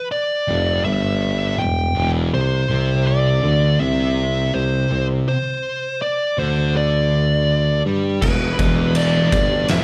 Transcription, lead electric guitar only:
0.12 D5
0.84 E5
1.58 G5
2.34 C5
3.07 D5
3.79 E5
4.54 C5
5.28 C5
6.02 D5
6.39 C5
6.77 D5
8.22 B4
8.96 D5
9.70 E5

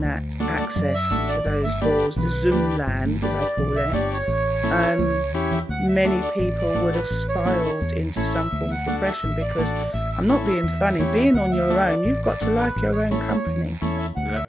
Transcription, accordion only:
0.42 D5
0.59 D5
0.94 E5
1.29 D5
1.64 E5
1.82 D5
1.99 D5
2.17 B4
3.23 D5
3.41 D5
3.76 E5
3.94 D5
4.13 C#5
5.35 C#5
5.53 E5
5.70 F#5
5.88 E5
6.05 E5
6.23 D5
6.58 D5
6.94 B4
7.29 C#5
7.64 C#5
8.16 C#5
8.34 E5
8.71 F#5
8.87 F#5
9.06 E5
9.41 D5
9.93 E5
10.12 E5
10.29 C#5
10.47 E5
10.99 C#5
11.17 E5
11.34 F#5
11.51 E5
11.87 D5
12.23 D5
12.41 D5
12.58 B4
12.92 C#5
13.11 C#5
13.28 C#5
13.81 C#5
13.98 E5
14.16 F#5
14.34 E5

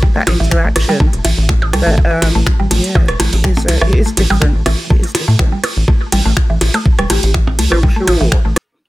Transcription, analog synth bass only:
0.27 A1
0.40 A1
0.65 A1
0.76 A1
1.13 E1
1.25 A1
1.38 A1
1.73 C2
1.86 A1
2.22 A1
2.35 A1
2.60 A1
2.71 A1
3.08 E1
3.20 A1
3.33 A1
3.68 C2
3.82 A1
4.17 A1
4.30 A1
4.55 A1
4.66 A1
5.28 A2
5.77 A1
6.12 A1
6.25 A1
6.50 A1
6.61 A1
6.99 E1
7.10 A1
7.23 A1
7.59 C2
7.72 A1
8.08 A1
8.21 A1
8.45 A1

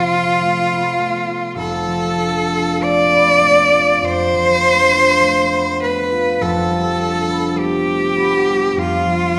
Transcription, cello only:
Already playing: F4
1.58 A4
2.83 D5
4.04 C5
5.83 B4
6.42 A4
7.59 G4
8.78 F4

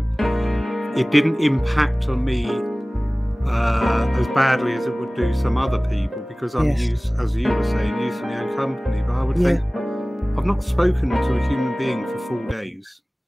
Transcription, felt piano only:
0.67 A#4
1.13 G#4
1.58 A#4
2.49 G#4
4.30 C5
4.76 A#4
5.22 C5
5.67 D#5
6.12 C5
7.94 A#4
8.39 G#4
8.85 C5
9.76 D5
11.58 C5
12.04 A#4

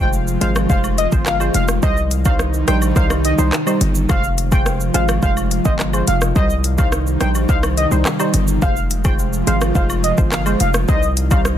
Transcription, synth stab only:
0.00 G#3 F4 C5
0.41 G#3 F4 C5
0.69 G#3 F4 C5
1.12 G#3 F4 C5
1.40 G#3 F4 C5
1.82 G3 D#4 C5
2.25 G3 D#4 C5
2.68 G3 D#4 C5
2.96 G3 D#4 C5
3.38 G3 D#4 C5
3.66 G3 D#4 C5
4.09 G#3 F4 C5
4.52 G#3 F4 C5
4.94 G#3 F4 C5
5.22 G#3 F4 C5
5.65 G#3 F4 C5
5.93 G#3 F4 C5
6.36 G3 D#4 C5
6.78 G3 D#4 C5
7.21 G3 D#4 C5
7.49 G3 D#4 C5
7.91 G3 D#4 C5
8.20 G3 D#4 C5
8.62 G#3 F4 C5
9.04 G#3 F4 C5
9.47 G#3 F4 C5
9.75 G#3 F4 C5
10.18 G#3 F4 C5
10.46 G#3 F4 C5
10.88 G3 D#4 C5
11.31 G3 D#4 C5

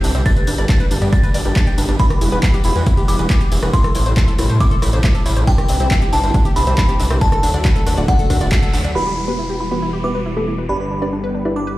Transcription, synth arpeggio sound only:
0.04 D4
0.15 C5
0.26 D4
0.37 B4
0.47 D4
0.58 D5
0.69 D4
0.80 B4
0.91 D4
1.02 D5
1.13 D4
1.24 B4
1.34 D5
1.45 G4
1.56 D4
1.67 G5
1.78 D4
1.89 D4
2.00 E4
2.11 G4
2.21 E4
2.32 B4
2.43 E4
2.54 G4
2.65 E4
2.76 B4
2.87 E4
2.97 G4
3.08 E4
3.19 B4
3.30 E4
3.41 G4
3.52 E4
3.63 B4
3.73 E4
3.84 A4
3.95 E4
4.06 C5
4.17 E4
4.28 A4
4.39 E4
4.50 C5
4.60 E4
4.71 A4
4.82 E4
4.93 C5
5.04 E4
5.15 A4
5.26 E4
5.37 C5
5.47 D4
5.58 G4
5.69 D4
5.80 C5
5.91 D4
6.02 G4
6.13 D4
6.23 C5
6.34 D4
6.45 G4
6.56 D4
6.67 C5
6.78 D4
6.89 G4
7.00 D4
7.10 C5
7.21 D4
7.32 A4
7.43 D4
7.54 D5
7.65 D4
7.76 A4
7.87 D4
7.97 D5
8.08 D4
8.19 A4
8.30 D4
8.41 D5
8.52 D4
8.63 A4
8.73 D4
8.84 D5
8.95 E4
9.06 G4
9.17 E4
9.28 B4
9.39 E4
9.50 G4
9.61 E4
9.71 B4
9.82 E4
9.93 G4
10.04 E4
10.15 B4
10.26 E4
10.37 G4
10.48 E4
10.58 B4
10.69 D4
10.80 B4
10.91 D4
11.02 D5
11.13 D4
11.24 B4
11.34 D4
11.45 D5
11.56 D4
11.67 B4

